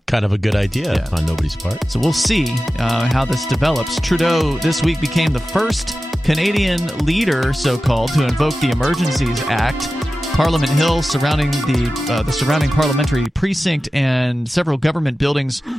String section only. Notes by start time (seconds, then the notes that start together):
0.52 B3 E4
0.97 E5
1.16 B5
7.43 C4
7.54 F4
7.81 F5
8.05 C6
11.37 D6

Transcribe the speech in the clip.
kind of a good idea Yeah. on nobody's part. So we'll see uh, how this develops. Trudeau this week became the first Canadian leader, so called, to invoke the Emergencies Act. Parliament Hill, surrounding the uh, the surrounding parliamentary precinct, and several government buildings